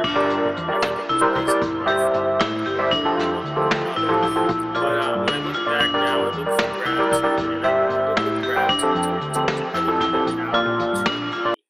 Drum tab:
CC |x----------|-----------|-----------|-----------|
HH |-xxxxxxxx-x|xxxxxxxxxxx|xxxxxxxxxxx|xxxxxxxxxxx|
SD |---o-----o-|-o-o-----o-|---o-----o-|---ooo---o-|
BD |o----oo----|o----oo----|o----oo----|o----o--o--|